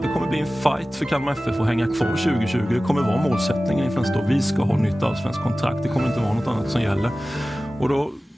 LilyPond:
\new Staff \with { instrumentName = "Harp" } { \time 3/4 \key g \major \tempo 4 = 92 << { <a' c'' e'' a'' b'' c''' e'''>4. <c'' c'''>8 <e'' e'''>4 | <fis'' fis'''>4. <e'' e'''>8 <d'' d'''>4 | <g'' g'''>4. <e'' e'''>8 <d'' d'''>4 | <e'' e'''>4. <b' b''>8 <a' a''>4 | } \\ { \tuplet 3/2 { <c, c' e'>8 c8 a'8 c8 c'8 c8 e'8 fis'8 e'8 } | \tuplet 3/2 { fis,8 fis8 a'8 fis8 c'8 fis8 d'8 e'8 d'8 } | \tuplet 3/2 { g,8 d8 g'8 d8 b8 d8 d'8 e'8 d'8 } | \tuplet 3/2 { c,8 c'8 <e' g'>8 d,8 b8 <d' g'>8 d,8 a8 <d' fis'>8 } | } >> }